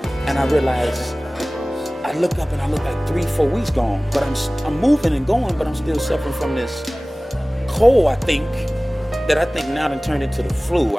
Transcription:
<<
  \new Staff \with { instrumentName = "Grand piano" } { \time 6/8 \key g \phrygian \tempo 4. = 44 <c' e' fis' a' b'>4 r8 <c' e' fis' a' c''>4 r8 | <d' f' g' aes' b'>4 r8 <d' f' g' aes' b'>4 r8 | r8 c''8 bes'2 | c''4 ees''8 f''4 r8 | }
  \new Staff \with { instrumentName = "Grand piano" } { \time 6/8 \key g \phrygian r2. | r2. | <ees bes d'>8 r2 r8 | <f bes c'>8 r2 r8 | }
  \new Staff \with { instrumentName = "French horn section" } { \time 6/8 \key g \phrygian << { d''2.~ | d''2. | c''2. | c''2. | } \\ { <d c' e' fis'>2. | <g aes f'>2. | <c' bes' d''>2. | <aes f' bes'>2. | } >> }
  \new Staff \with { instrumentName = "Horn section" } { \time 6/8 \key g \phrygian <fis e' a'>4. r4. | r2. | r2. | r2. | }
  \new Staff \with { instrumentName = "Fingered electric bass" } { \clef bass \time 6/8 \key g \phrygian d,2~ d,8 fis,,8 | g,,4 aes,,4. b,,8 | c,4 d,4 c,8 g,,8 | aes,,4 bes,,4 c,8 c,8 | }
  \new DrumStaff \with { instrumentName = "Drums" } \drummode { \time 6/8 <hh bd>8 hh8 hh8 <hh sn>8 hh8 <hh bd>8 | <hh bd>8 hh8 <hh bd>8 <hh sn>8 hh8 <hh bd>8 | <hh bd>8 hh8 hh8 <hh sn>8 hh8 <hh bd>8 | <hh bd>8 hh8 hh8 <hh sn>8 hh8 <hh bd>8 | }
>>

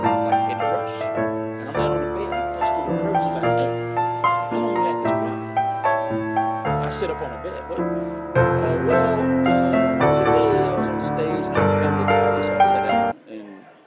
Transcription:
<<
  \new Staff \with { instrumentName = "Grand piano" } { \time 3/4 \key d \minor \tempo 4 = 110 << { a''8 g''8 f''8. e''16 e''8. r16 | d''4 f''8 a''4 g''8 | f''4 a''8 c'''4 bes''8 | e''4 g''8 a''4 g''8 |
f''2~ f''8 r8 | \key f \major c''4 e''4 f''8 e''8 | d''8 d''4. r4 | d''4 f''4 g''8 f''8 | } \\ { <d'' f''>4 <a' d''>4 <a' cis''>4 | <f' a'>4. <e'' f''>4. | <bes' d''>4. f''4. | g'4. <cis'' e''>4. |
a'2~ a'8 r8 | <f' a'>4 <a' c''>4. r8 | <fis' a'>8 <fis' a'>4. r4 | <a' bes'>4 <a' bes'>4. r8 | } >> }
  \new Staff \with { instrumentName = "Grand piano" } { \clef bass \time 3/4 \key d \minor a,2 a,4 | d,2 <e f d'>4 | bes,2 <bes d' f'>4 | a,2 a,4 |
d,2 <f d' e'>4 | \key f \major <f,, f,>8 c8 f8 c'8 f8 a8 | <d,, d,>8 a,8 d8 a8 d8 fis8 | <g,, g,>8 d8 g8 d'8 g8 bes8 | }
>>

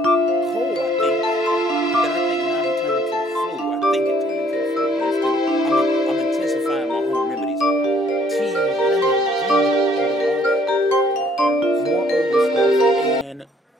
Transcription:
<<
  \new Staff \with { instrumentName = "Flute" } { \time 4/4 \key c \mixolydian \tempo 4 = 127 d'''8 r4. e'''8 a''8 c'''8 r8 | d'''8 r4. e'''8 a''8 c'''8 r8 | d'''8 r4. e'''8 bes''8 c'''8 r8 | d'''8 r4. e'''8 bes''8 c'''8 r8 |
\key g \dorian d'''8 r8 f''8 r8 f'''8 bes''8 c'''8 r8 | d'''8 r8 f''8 r8 f'''8 bes''8 c'''8 r8 | c'''8 r4. d'''8 g''8 bes''8 r8 | }
  \new Staff \with { instrumentName = "Vibraphone" } { \time 4/4 \key c \mixolydian e''8 f''8 e''8 c''8 e''8 a'8 a''8 f''8 | e''8 f''8 e''8 c''8 e''8 a'8 a''8 f''8 | d''8 e''8 d''8 bes'8 d''8 g'8 g''8 e''8 | d''8 e''8 d''8 bes'8 d''8 g'8 g''8 e''8 |
\key g \dorian d''8 f''8 d''8 bes'8 d''8 g'8 g''8 f''8 | d''8 f''8 d''8 bes'8 d''8 g'8 g''8 f''8 | d''8 e''8 d''8 bes'8 d''8 g'8 f''8 e''8 | }
  \new Staff \with { instrumentName = "Alto flute" } { \time 4/4 \key c \mixolydian f'1~ | f'2.~ f'8 r8 | e'1~ | e'2.~ e'8 r8 |
\key g \dorian bes'8 bes'8 bes'8 bes'8 bes'8 bes'8 bes'8 bes'8 | bes'8 bes'8 bes'8 bes'8 bes'8 bes'8 bes'8 r8 | bes'8 bes'8 bes'8 bes'8 bes'8 bes'8 bes'8 bes'8 | }
  \new Staff \with { instrumentName = "Marimba" } { \time 4/4 \key c \mixolydian f'8 c''8 r8 c''8 a'8 r4 d'8 | f'8 c''8 r8 c''8 a'8 r4 d'8 | g'8 c''8 r8 c''8 bes'8 r4 d'8 | g'8 c''8 r8 c''8 bes'8 r4 d'8 |
\key g \dorian d'8 g'8 c''8 r8 c''8 bes'8 c''8 r8 | d'8 g'8 c''8 r8 c''8 bes'8 c''8 r8 | d'8 f'8 bes'8 r8 bes'8 g'8 bes'8 r8 | }
  \new Staff \with { instrumentName = "Violin section" } { \time 4/4 \key c \mixolydian <f' e''>1~ | <f' e''>2.~ <f' e''>8 r8 | <e' c''>1~ | <e' c''>2.~ <e' c''>8 r8 |
\key g \dorian <g' bes'>1~ | <g' bes'>2.~ <g' bes'>8 r8 | <c' bes'>1 | }
>>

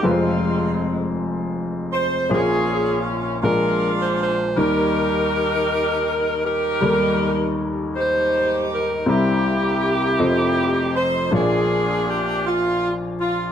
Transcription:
<<
  \new Staff \with { instrumentName = "Saxophone section" } { \time 6/8 \key ees \mixolydian \tempo 4. = 53 << { f'4 r4. c''8 | aes'4 r8 bes'8. c''16 c''8 | bes'2~ bes'8 bes'8~ | bes'4~ bes'16 r16 c''4 bes'8 |
g'2~ g'8 c''8 | aes'4 g'8 f'8. r16 f'8 | } \\ { <aes c'>4. r4. | <des' f'>4. <d' f'>4. | <ees' g'>2~ <ees' g'>8 <ees' g'>8~ | <ees' g'>4 r8 <ees' g'>4. |
<bes e'>2~ <bes e'>8 r8 | <d' f'>4. r4. | } >> }
  \new Staff \with { instrumentName = "Upright piano" } { \time 6/8 \key ees \mixolydian <f,, f, aes c' f' ces'' c''>2. | <bes,, bes, bes des' f' c'' des''>4. <bes,, bes, aes d' f' bes'>4. | <ees, ees g bes ees' bes'>2. | <ees, ees g bes ees' a' bes'>2. |
<c, c g c' e' bes'>4. <f,, f, f a' c'' ees''>4. | <bes,, bes, bes d' f' des'' d''>2. | }
>>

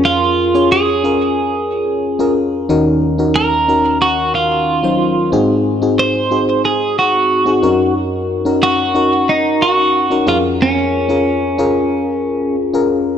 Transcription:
<<
  \new Staff \with { instrumentName = "Clean electric guitar" } { \time 4/4 \key bes \minor \tempo 4 = 91 f'4 aes'2~ aes'8 r8 | r4 bes'4 ges'8 f'4. | r4 c''4 aes'8 ges'4. | r4 ges'4 ees'8 ges'4 f'8 |
des'2. r4 | }
  \new Staff \with { instrumentName = "FM electric piano" } { \time 4/4 \key bes \minor <des' f' aes' bes'>8 r16 <des' f' aes' des''>8 r16 <des' f' aes' bes'>4~ <des' f' aes' bes'>16 r8 <des' f' aes' bes'>8 r16 | <des' ees' ges' bes'>8 r16 <des' ees' ges' bes'>8 r16 <des' ees' ges' bes'>4~ <des' ees' ges' bes'>16 r8 <ges des' ees' c''>8 r16 | <c' ees' ges' aes'>8 r16 <c' ees' ges' aes'>8 r16 <c' ees' ges' aes'>4~ <c' ees' ges' aes'>16 r8 <c' ees' ges' aes'>16 <des' ees' ges' bes'>8~ | <des' ees' ges' bes'>8 r16 <des' ees' ges' bes'>8 r16 <des' ees' ges' bes'>4~ <des' ees' ges' bes'>16 r8 <des' ees' ges' bes'>16 <des' f' aes' bes'>8~ |
<des' f' aes' bes'>8 r16 <des' f' aes' bes'>8 r16 <des' f' aes' bes'>4~ <des' f' aes' bes'>16 r8 <des' f' aes' bes'>8 r16 | }
  \new Staff \with { instrumentName = "FM electric piano" } { \clef bass \time 4/4 \key bes \minor f,2.~ f,8 r8 | <ees, ees>1 | aes,2.~ aes,8 ges,8~ | ges,2.~ ges,8 f,8~ |
f,2.~ f,8 r8 | }
>>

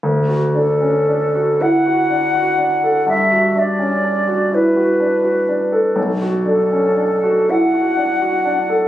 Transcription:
<<
  \new Staff \with { instrumentName = "Flute" } { \time 6/8 \key d \major \tempo 4. = 41 r8 a'4 fis''4. | e''8 d''4 b'4. | r8 a'4 fis''4. | }
  \new Staff \with { instrumentName = "Grand piano" } { \time 6/8 \key d \major d,16 fis'16 d'16 cis'16 d'16 fis'16 e'16 fis'16 d'16 fis'16 d'16 a'16 | g,16 fis'16 d'16 cis'16 d'16 fis'16 e'16 fis'16 d'16 fis'16 d'16 a'16 | b,,16 fis'16 d'16 cis'16 d'16 fis'16 e'16 fis'16 d'16 fis'16 d'16 a'16 | }
>>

